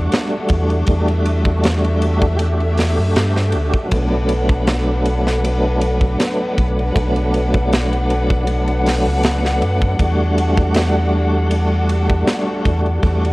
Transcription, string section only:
Already playing: A3 D4 A4 F#5
0.87 E5
3.91 D4 B4 F#5
9.99 G3 A4

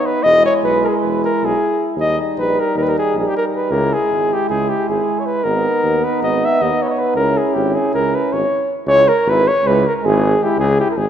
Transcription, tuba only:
0.24 E1
0.64 B1
1.04 E1
1.43 B1
1.96 D#2
2.37 A#1
2.76 D#2
3.15 A#1
3.71 C#2
4.10 G#1
4.50 C#2
4.89 G#1
5.45 G#1
5.83 D#2
6.21 G#1
6.61 D#2
7.15 C#2
7.55 G#1
7.94 C#2
8.32 G#1
8.86 C#2
9.26 G#1
9.64 C#2
10.05 G#1
10.58 C#2
10.97 G#1

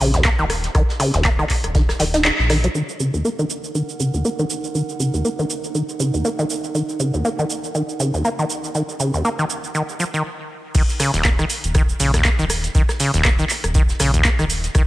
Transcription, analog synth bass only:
0.00 A#1
0.39 D#1
0.75 D#1
1.14 D#1
1.64 D#1
2.00 D#1
2.39 A#1
10.75 D#1
11.14 D#1
11.64 D#1
12.00 A#1
12.39 D#1
12.75 D#1
13.14 D#1
13.64 D#1
14.00 A#1
14.39 D#1
14.75 D#1

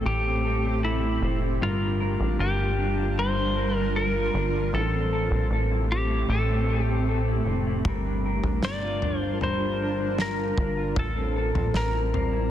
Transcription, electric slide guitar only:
0.06 G4
0.85 E4
1.63 F4
2.40 G4
3.19 C5
3.77 A#4
3.96 A#4
4.75 A4
5.92 G4
6.30 A4
6.84 G4
8.65 D5
9.18 C5
9.43 C5
10.22 A#4
10.99 A4
11.77 A#4

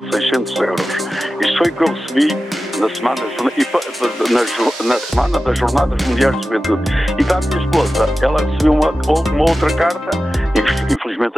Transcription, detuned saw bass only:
0.25 C2
0.99 G1
1.21 C2
1.65 C2
1.99 C2
3.17 F2
3.39 C2
3.73 C2
4.47 G1
5.13 C2
5.47 C2
6.64 F2
6.86 C2
7.20 C2
7.95 G1
8.39 C2
8.60 C2
8.94 C2
10.13 F2
10.34 C2
10.68 C2

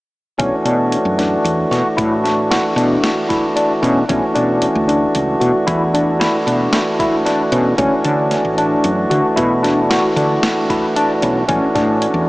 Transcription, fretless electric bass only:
0.39 B1
0.65 B2
1.05 F#2
1.44 E2
1.71 B2
1.98 A2
2.76 B2
3.83 B2
4.10 B1
4.36 B2
4.75 D2
5.15 C#2
5.41 B2
5.68 E2
6.47 B2
7.52 B2
7.79 D2
8.05 D3
8.45 A1
8.84 F#2
9.11 D3
9.38 B2
10.16 D3
11.23 B1
11.49 A1
11.75 A2
12.14 E2

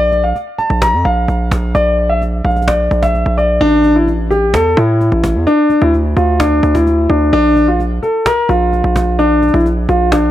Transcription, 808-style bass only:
Already playing: A#1
0.70 A#1
0.93 F2
1.05 A#1
1.28 A#1
1.52 A#1
1.75 A#1
2.45 A#1
2.91 A#1
3.26 A#1
3.61 A1
4.54 E2
4.77 A2
5.12 A1
5.35 E2
5.82 D2
6.17 D2
6.63 D2
7.10 D2
7.33 A#1
8.49 A#1
8.84 A#1
9.54 A#1
9.89 A#1

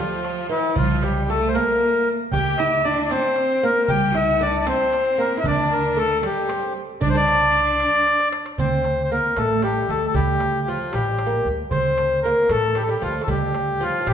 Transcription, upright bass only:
0.76 C2
2.32 D2
3.88 C2
5.45 D2
7.02 C2
8.58 D2
9.37 A1
9.88 D2
10.14 D2
10.94 A1
11.45 D2
11.71 D2
12.49 A1
13.02 D2
13.27 D2
14.06 A1

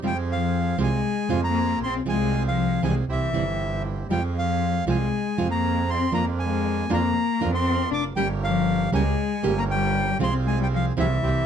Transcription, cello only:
0.03 G3
0.30 F3
0.82 G#3
1.46 A#3
1.85 C4
2.09 G#3
2.47 F3
2.84 G#3
3.10 E3
4.10 G3
4.35 F3
4.86 G#3
5.51 A#3
5.89 C4
6.14 A#3
6.41 G#3
6.89 A#3
7.53 C4
7.91 D4
8.17 G3
8.43 F3
8.93 G#3
9.58 A#3
9.70 G3
10.20 C4
10.46 G#3
10.60 G3
10.73 F3
10.97 E3

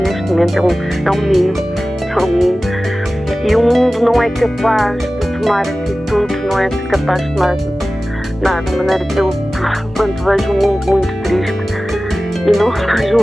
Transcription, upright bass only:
0.05 G2
0.69 D2
0.91 D2
1.33 G2
1.76 C2
2.41 G2
2.62 G2
3.05 D2
3.49 E2
4.14 B1
4.35 B1
4.78 B1
5.21 E2
5.86 B1
6.08 B1
6.51 B1
6.94 D2
7.59 A1
7.80 A1
8.24 A1
8.67 D2
9.31 A1
9.53 A1
9.96 A1
10.39 C2
11.03 G2
11.25 G2
11.68 G2
12.11 F2
12.76 C2
12.97 C2

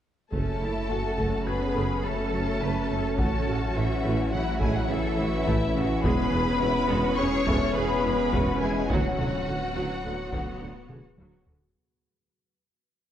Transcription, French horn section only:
0.32 A3
1.47 B3
2.04 A3
3.19 A3
3.75 E3
4.32 F#3
4.61 G#3
4.75 F#3
4.88 E3
6.03 B3
7.18 C#4
7.75 B3
8.62 G#3
8.89 F#3

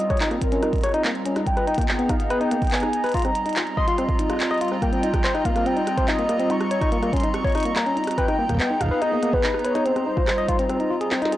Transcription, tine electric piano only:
0.10 C#5
0.21 D#4
0.31 A#3
0.52 C#4
0.63 D#4
0.84 C#5
0.94 D#4
1.05 A#3
1.26 C#4
1.36 D#4
1.57 B4
1.67 D#4
1.78 A#3
1.99 B3
2.09 D#4
2.30 B4
2.41 D#4
2.51 A#3
2.72 B3
2.83 D#4
3.04 B4
3.14 F4
3.25 C4
3.46 D#4
3.56 F4
3.77 D#5
3.88 F4
3.98 C4
4.19 D#4
4.30 F4
4.51 D#5
4.61 F4
4.72 C4
4.82 A#3
4.93 C4
5.03 D#4
5.24 C5
5.35 D#4
5.45 A#3
5.56 A#3
5.66 C4
5.77 D#4
5.98 C5
6.08 D#4
6.19 A#3
6.29 A#3
6.40 C4
6.50 D#4
6.71 C#5
6.81 D#4
6.92 A#3
7.02 A#3
7.13 C#4
7.23 D#4
7.44 C#5
7.55 D#4
7.65 A#3
7.76 A#3
7.86 C#4
7.97 D#4
8.18 B4
8.28 D#4
8.39 A#3
8.49 A#3
8.60 B3
8.70 D#4
8.91 B4
9.02 D#4
9.12 A#3
9.23 A#3
9.33 B3
9.44 D#4
9.65 B4
9.75 D#4
9.86 C4
9.96 C4
10.07 D#4
10.17 F4
10.38 D#5
10.48 F4
10.59 C4
10.69 C4
10.80 D#4
10.90 F4
11.01 G#4
11.11 C4
11.22 D#4
11.32 G#4

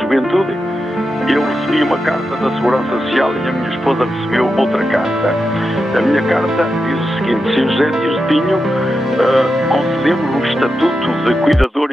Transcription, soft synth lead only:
4.34 D5
4.81 D5
5.77 C5
6.25 A4
7.45 A#4
8.17 D5
8.64 C5
11.28 D5

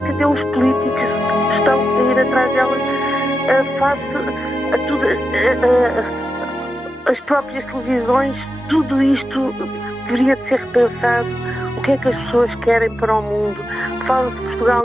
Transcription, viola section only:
0.53 G#4
2.21 C#5
3.89 C5
5.59 F4
7.18 F4
7.25 D#4
8.98 G#4
10.55 F#4
12.02 E4
13.43 F4
14.39 G4

